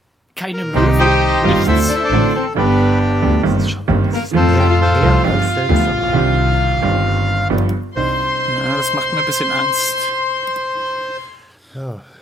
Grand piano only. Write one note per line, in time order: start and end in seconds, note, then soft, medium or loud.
0.74 1.41 C2 medium
0.74 1.40 C3 medium
0.74 1.39 D#3 medium
0.74 1.40 G3 medium
0.74 1.41 C4 medium
0.78 1.41 G4 medium
1.44 1.63 G1 medium
1.44 1.63 G2 medium
1.44 1.63 D#3 medium
1.44 1.63 G3 soft
1.44 1.63 C4 soft
1.44 1.63 G4 medium
1.66 1.86 D2 medium
1.66 1.85 D3 medium
1.66 1.85 A3 medium
1.66 1.86 C4 soft
1.66 1.85 F#4 medium
2.12 2.31 A1 medium
2.12 2.31 A2 medium
2.12 2.31 D3 medium
2.12 2.31 A3 medium
2.12 2.31 C4 medium
2.12 2.31 F#4 medium
2.54 3.20 G1 medium
2.54 3.20 G2 medium
2.54 3.19 D3 medium
2.54 3.20 G3 medium
2.54 3.21 B3 medium
2.54 3.21 G4 medium
3.22 3.42 D2 medium
3.22 3.42 D3 medium
3.22 3.41 G3 medium
3.22 3.42 B3 medium
3.22 3.42 G4 medium
3.43 3.63 G1 medium
3.43 3.63 G2 medium
3.43 3.63 D#3 medium
3.43 3.63 A#3 medium
3.43 3.63 C4 medium
3.43 3.63 G4 medium
3.88 4.08 G1 medium
3.88 4.08 G2 medium
3.88 4.08 D#3 medium
3.88 4.08 A#3 medium
3.88 4.08 C4 medium
3.88 4.08 G4 medium
4.33 4.98 F2 medium
4.33 4.98 F3 medium
4.33 4.98 A3 medium
4.33 4.99 C4 medium
4.33 4.99 A4 medium
5.01 5.21 C2 medium
5.01 5.21 C3 medium
5.01 5.21 F3 medium
5.01 5.21 A3 medium
5.01 5.21 C4 medium
5.01 5.21 A4 medium
5.24 5.43 G1 medium
5.24 5.43 G2 medium
5.24 5.43 F3 medium
5.24 5.43 B3 medium
5.24 5.43 D4 medium
5.24 5.43 G4 medium
5.69 5.88 D2 medium
5.69 5.88 D3 medium
5.69 5.88 F3 medium
5.69 5.88 B3 medium
5.69 5.88 D4 medium
5.69 5.88 G4 medium
5.97 6.03 A1 soft
6.03 6.08 A#1 medium
6.08 6.14 B1 medium
6.08 6.77 D#3 medium
6.13 6.78 C2 medium
6.13 6.78 C3 medium
6.13 6.78 C4 medium
6.13 6.78 D4 medium
6.13 6.79 G4 medium
6.81 7.47 G1 medium
6.81 7.47 G2 medium
6.81 7.46 D#3 medium
6.81 7.47 C4 soft
6.81 7.48 D4 soft
6.81 7.48 G4 medium
7.50 7.70 G1 medium
7.50 7.70 G2 medium
7.50 7.70 F3 medium
7.50 7.69 B3 medium
7.50 7.70 D4 medium
7.50 7.70 G4 medium
7.97 11.18 C2 soft
7.97 11.18 C4 soft
7.97 11.18 D4 soft
7.97 11.18 D#4 soft